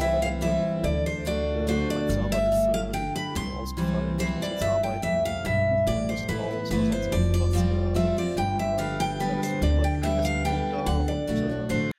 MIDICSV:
0, 0, Header, 1, 4, 480
1, 0, Start_track
1, 0, Tempo, 417827
1, 964, Time_signature, 3, 2, 24, 8
1, 13688, End_track
2, 0, Start_track
2, 0, Title_t, "Steel-string acoustic guitar"
2, 0, Program_c, 0, 25
2, 11, Note_on_c, 0, 76, 96
2, 249, Note_off_c, 0, 76, 0
2, 254, Note_on_c, 0, 77, 100
2, 316, Note_off_c, 0, 77, 0
2, 484, Note_on_c, 0, 76, 81
2, 966, Note_on_c, 0, 74, 100
2, 980, Note_off_c, 0, 76, 0
2, 1215, Note_off_c, 0, 74, 0
2, 1220, Note_on_c, 0, 72, 88
2, 1454, Note_off_c, 0, 72, 0
2, 1459, Note_on_c, 0, 74, 93
2, 1901, Note_off_c, 0, 74, 0
2, 1936, Note_on_c, 0, 72, 87
2, 2164, Note_off_c, 0, 72, 0
2, 2185, Note_on_c, 0, 74, 90
2, 2664, Note_on_c, 0, 76, 104
2, 2677, Note_off_c, 0, 74, 0
2, 3110, Note_off_c, 0, 76, 0
2, 3145, Note_on_c, 0, 77, 105
2, 3208, Note_off_c, 0, 77, 0
2, 3372, Note_on_c, 0, 79, 102
2, 3604, Note_off_c, 0, 79, 0
2, 3625, Note_on_c, 0, 83, 105
2, 3856, Note_off_c, 0, 83, 0
2, 3861, Note_on_c, 0, 84, 109
2, 4824, Note_on_c, 0, 72, 92
2, 4849, Note_off_c, 0, 84, 0
2, 4890, Note_off_c, 0, 72, 0
2, 5080, Note_on_c, 0, 74, 89
2, 5301, Note_on_c, 0, 76, 103
2, 5312, Note_off_c, 0, 74, 0
2, 5530, Note_off_c, 0, 76, 0
2, 5553, Note_on_c, 0, 79, 81
2, 5774, Note_off_c, 0, 79, 0
2, 5779, Note_on_c, 0, 76, 94
2, 6031, Note_off_c, 0, 76, 0
2, 6035, Note_on_c, 0, 77, 96
2, 6266, Note_off_c, 0, 77, 0
2, 6270, Note_on_c, 0, 76, 87
2, 6742, Note_off_c, 0, 76, 0
2, 6747, Note_on_c, 0, 74, 96
2, 6996, Note_on_c, 0, 72, 73
2, 6997, Note_off_c, 0, 74, 0
2, 7207, Note_off_c, 0, 72, 0
2, 7221, Note_on_c, 0, 71, 91
2, 7665, Note_off_c, 0, 71, 0
2, 7706, Note_on_c, 0, 71, 80
2, 7932, Note_off_c, 0, 71, 0
2, 7951, Note_on_c, 0, 72, 91
2, 8182, Note_on_c, 0, 74, 94
2, 8186, Note_off_c, 0, 72, 0
2, 8415, Note_off_c, 0, 74, 0
2, 8429, Note_on_c, 0, 74, 90
2, 9141, Note_off_c, 0, 74, 0
2, 9146, Note_on_c, 0, 76, 84
2, 9370, Note_off_c, 0, 76, 0
2, 9398, Note_on_c, 0, 74, 89
2, 9605, Note_off_c, 0, 74, 0
2, 9624, Note_on_c, 0, 79, 100
2, 9867, Note_off_c, 0, 79, 0
2, 9872, Note_on_c, 0, 76, 83
2, 10088, Note_off_c, 0, 76, 0
2, 10093, Note_on_c, 0, 77, 90
2, 10334, Note_off_c, 0, 77, 0
2, 10339, Note_on_c, 0, 79, 106
2, 10554, Note_off_c, 0, 79, 0
2, 10572, Note_on_c, 0, 71, 76
2, 10800, Note_off_c, 0, 71, 0
2, 10834, Note_on_c, 0, 72, 91
2, 11052, Note_off_c, 0, 72, 0
2, 11057, Note_on_c, 0, 74, 94
2, 11304, Note_on_c, 0, 79, 85
2, 11306, Note_off_c, 0, 74, 0
2, 11515, Note_off_c, 0, 79, 0
2, 11526, Note_on_c, 0, 76, 84
2, 11768, Note_off_c, 0, 76, 0
2, 11773, Note_on_c, 0, 77, 98
2, 12000, Note_off_c, 0, 77, 0
2, 12005, Note_on_c, 0, 79, 86
2, 12449, Note_off_c, 0, 79, 0
2, 12480, Note_on_c, 0, 78, 96
2, 12710, Note_off_c, 0, 78, 0
2, 12728, Note_on_c, 0, 74, 78
2, 13391, Note_off_c, 0, 74, 0
2, 13438, Note_on_c, 0, 72, 77
2, 13681, Note_off_c, 0, 72, 0
2, 13688, End_track
3, 0, Start_track
3, 0, Title_t, "Steel-string acoustic guitar"
3, 0, Program_c, 1, 25
3, 0, Note_on_c, 1, 48, 87
3, 0, Note_on_c, 1, 52, 96
3, 0, Note_on_c, 1, 55, 86
3, 4, Note_on_c, 1, 60, 96
3, 12, Note_on_c, 1, 64, 93
3, 433, Note_off_c, 1, 48, 0
3, 453, Note_off_c, 1, 52, 0
3, 457, Note_off_c, 1, 55, 0
3, 461, Note_off_c, 1, 60, 0
3, 465, Note_off_c, 1, 64, 0
3, 470, Note_on_c, 1, 52, 78
3, 479, Note_on_c, 1, 55, 96
3, 486, Note_on_c, 1, 60, 92
3, 492, Note_on_c, 1, 64, 94
3, 935, Note_off_c, 1, 52, 0
3, 939, Note_off_c, 1, 55, 0
3, 943, Note_off_c, 1, 60, 0
3, 946, Note_off_c, 1, 64, 0
3, 963, Note_on_c, 1, 50, 83
3, 1421, Note_off_c, 1, 50, 0
3, 1435, Note_on_c, 1, 50, 78
3, 1442, Note_on_c, 1, 57, 82
3, 1449, Note_on_c, 1, 62, 94
3, 1457, Note_on_c, 1, 66, 91
3, 1899, Note_off_c, 1, 50, 0
3, 1903, Note_off_c, 1, 57, 0
3, 1906, Note_off_c, 1, 62, 0
3, 1911, Note_off_c, 1, 66, 0
3, 1918, Note_on_c, 1, 50, 92
3, 1923, Note_on_c, 1, 57, 87
3, 1931, Note_on_c, 1, 62, 90
3, 1940, Note_on_c, 1, 66, 92
3, 2382, Note_off_c, 1, 50, 0
3, 2385, Note_off_c, 1, 57, 0
3, 2388, Note_off_c, 1, 62, 0
3, 2393, Note_off_c, 1, 66, 0
3, 2410, Note_on_c, 1, 55, 88
3, 2894, Note_on_c, 1, 45, 85
3, 3327, Note_off_c, 1, 55, 0
3, 3351, Note_off_c, 1, 45, 0
3, 3369, Note_on_c, 1, 50, 87
3, 3830, Note_off_c, 1, 50, 0
3, 3851, Note_on_c, 1, 48, 86
3, 4328, Note_on_c, 1, 52, 84
3, 4339, Note_on_c, 1, 55, 80
3, 4346, Note_on_c, 1, 60, 97
3, 4350, Note_on_c, 1, 64, 93
3, 4769, Note_off_c, 1, 48, 0
3, 4790, Note_off_c, 1, 52, 0
3, 4795, Note_off_c, 1, 55, 0
3, 4799, Note_off_c, 1, 60, 0
3, 4801, Note_off_c, 1, 64, 0
3, 4805, Note_on_c, 1, 52, 79
3, 4813, Note_on_c, 1, 55, 85
3, 4821, Note_on_c, 1, 60, 100
3, 4828, Note_on_c, 1, 64, 84
3, 5268, Note_off_c, 1, 52, 0
3, 5272, Note_off_c, 1, 55, 0
3, 5276, Note_off_c, 1, 60, 0
3, 5280, Note_off_c, 1, 64, 0
3, 5295, Note_on_c, 1, 43, 89
3, 5766, Note_off_c, 1, 43, 0
3, 5770, Note_on_c, 1, 41, 82
3, 6231, Note_off_c, 1, 41, 0
3, 6259, Note_on_c, 1, 43, 95
3, 6715, Note_off_c, 1, 43, 0
3, 6740, Note_on_c, 1, 45, 90
3, 7218, Note_on_c, 1, 52, 82
3, 7226, Note_on_c, 1, 57, 85
3, 7234, Note_on_c, 1, 59, 78
3, 7239, Note_on_c, 1, 64, 99
3, 7455, Note_off_c, 1, 52, 0
3, 7459, Note_off_c, 1, 57, 0
3, 7462, Note_off_c, 1, 64, 0
3, 7463, Note_off_c, 1, 59, 0
3, 7476, Note_on_c, 1, 64, 63
3, 7496, Note_on_c, 1, 59, 47
3, 7652, Note_off_c, 1, 45, 0
3, 7693, Note_off_c, 1, 64, 0
3, 7702, Note_on_c, 1, 52, 83
3, 7703, Note_off_c, 1, 59, 0
3, 7711, Note_on_c, 1, 57, 97
3, 7717, Note_on_c, 1, 59, 88
3, 7725, Note_on_c, 1, 64, 113
3, 7934, Note_off_c, 1, 64, 0
3, 7937, Note_off_c, 1, 52, 0
3, 7941, Note_off_c, 1, 57, 0
3, 7944, Note_off_c, 1, 59, 0
3, 7948, Note_on_c, 1, 64, 53
3, 7969, Note_on_c, 1, 59, 46
3, 8169, Note_off_c, 1, 64, 0
3, 8179, Note_off_c, 1, 59, 0
3, 8180, Note_on_c, 1, 53, 88
3, 8638, Note_off_c, 1, 53, 0
3, 8651, Note_on_c, 1, 53, 92
3, 8661, Note_on_c, 1, 55, 83
3, 8670, Note_on_c, 1, 60, 98
3, 8672, Note_on_c, 1, 65, 95
3, 9109, Note_off_c, 1, 53, 0
3, 9114, Note_off_c, 1, 55, 0
3, 9118, Note_off_c, 1, 60, 0
3, 9119, Note_off_c, 1, 65, 0
3, 9126, Note_on_c, 1, 53, 80
3, 9134, Note_on_c, 1, 55, 85
3, 9141, Note_on_c, 1, 60, 98
3, 9147, Note_on_c, 1, 65, 97
3, 9367, Note_off_c, 1, 53, 0
3, 9367, Note_off_c, 1, 65, 0
3, 9371, Note_off_c, 1, 55, 0
3, 9375, Note_off_c, 1, 60, 0
3, 9381, Note_on_c, 1, 65, 56
3, 9402, Note_on_c, 1, 60, 51
3, 9603, Note_off_c, 1, 65, 0
3, 9614, Note_off_c, 1, 60, 0
3, 9616, Note_on_c, 1, 43, 90
3, 10084, Note_on_c, 1, 50, 88
3, 10091, Note_on_c, 1, 55, 82
3, 10099, Note_on_c, 1, 59, 95
3, 10102, Note_on_c, 1, 67, 94
3, 10525, Note_off_c, 1, 43, 0
3, 10543, Note_off_c, 1, 50, 0
3, 10546, Note_off_c, 1, 55, 0
3, 10550, Note_off_c, 1, 59, 0
3, 10552, Note_off_c, 1, 67, 0
3, 10566, Note_on_c, 1, 50, 82
3, 10574, Note_on_c, 1, 55, 92
3, 10586, Note_on_c, 1, 59, 87
3, 10591, Note_on_c, 1, 67, 95
3, 11023, Note_off_c, 1, 50, 0
3, 11027, Note_off_c, 1, 55, 0
3, 11033, Note_off_c, 1, 59, 0
3, 11035, Note_off_c, 1, 67, 0
3, 11051, Note_on_c, 1, 50, 91
3, 11508, Note_off_c, 1, 50, 0
3, 11522, Note_on_c, 1, 50, 84
3, 11530, Note_on_c, 1, 55, 84
3, 11538, Note_on_c, 1, 59, 83
3, 11548, Note_on_c, 1, 67, 98
3, 11979, Note_off_c, 1, 50, 0
3, 11983, Note_off_c, 1, 55, 0
3, 11987, Note_off_c, 1, 59, 0
3, 11991, Note_off_c, 1, 67, 0
3, 12001, Note_on_c, 1, 50, 87
3, 12006, Note_on_c, 1, 55, 89
3, 12015, Note_on_c, 1, 59, 92
3, 12023, Note_on_c, 1, 67, 93
3, 12457, Note_off_c, 1, 50, 0
3, 12460, Note_off_c, 1, 55, 0
3, 12464, Note_off_c, 1, 59, 0
3, 12468, Note_off_c, 1, 67, 0
3, 12483, Note_on_c, 1, 50, 85
3, 12938, Note_off_c, 1, 50, 0
3, 12952, Note_on_c, 1, 50, 89
3, 12959, Note_on_c, 1, 57, 80
3, 12967, Note_on_c, 1, 62, 90
3, 12973, Note_on_c, 1, 66, 92
3, 13191, Note_off_c, 1, 66, 0
3, 13192, Note_off_c, 1, 50, 0
3, 13196, Note_off_c, 1, 57, 0
3, 13200, Note_off_c, 1, 62, 0
3, 13204, Note_on_c, 1, 66, 59
3, 13225, Note_on_c, 1, 62, 47
3, 13427, Note_off_c, 1, 66, 0
3, 13431, Note_on_c, 1, 50, 92
3, 13433, Note_off_c, 1, 62, 0
3, 13440, Note_on_c, 1, 57, 95
3, 13446, Note_on_c, 1, 62, 97
3, 13453, Note_on_c, 1, 66, 90
3, 13669, Note_off_c, 1, 66, 0
3, 13670, Note_off_c, 1, 50, 0
3, 13675, Note_off_c, 1, 57, 0
3, 13678, Note_off_c, 1, 62, 0
3, 13688, End_track
4, 0, Start_track
4, 0, Title_t, "Upright bass"
4, 0, Program_c, 2, 32
4, 0, Note_on_c, 2, 36, 100
4, 637, Note_off_c, 2, 36, 0
4, 959, Note_on_c, 2, 38, 100
4, 2083, Note_off_c, 2, 38, 0
4, 2403, Note_on_c, 2, 31, 95
4, 3527, Note_off_c, 2, 31, 0
4, 3850, Note_on_c, 2, 36, 92
4, 4971, Note_off_c, 2, 36, 0
4, 5293, Note_on_c, 2, 31, 92
4, 5667, Note_off_c, 2, 31, 0
4, 5773, Note_on_c, 2, 36, 78
4, 6183, Note_off_c, 2, 36, 0
4, 6255, Note_on_c, 2, 35, 86
4, 6664, Note_off_c, 2, 35, 0
4, 6737, Note_on_c, 2, 33, 93
4, 7110, Note_off_c, 2, 33, 0
4, 7221, Note_on_c, 2, 33, 87
4, 7627, Note_off_c, 2, 33, 0
4, 7700, Note_on_c, 2, 31, 81
4, 8106, Note_off_c, 2, 31, 0
4, 8179, Note_on_c, 2, 29, 91
4, 9293, Note_off_c, 2, 29, 0
4, 9609, Note_on_c, 2, 31, 91
4, 10724, Note_off_c, 2, 31, 0
4, 11044, Note_on_c, 2, 38, 100
4, 12158, Note_off_c, 2, 38, 0
4, 12482, Note_on_c, 2, 38, 102
4, 12853, Note_off_c, 2, 38, 0
4, 12959, Note_on_c, 2, 35, 74
4, 13365, Note_off_c, 2, 35, 0
4, 13436, Note_on_c, 2, 33, 91
4, 13688, Note_off_c, 2, 33, 0
4, 13688, End_track
0, 0, End_of_file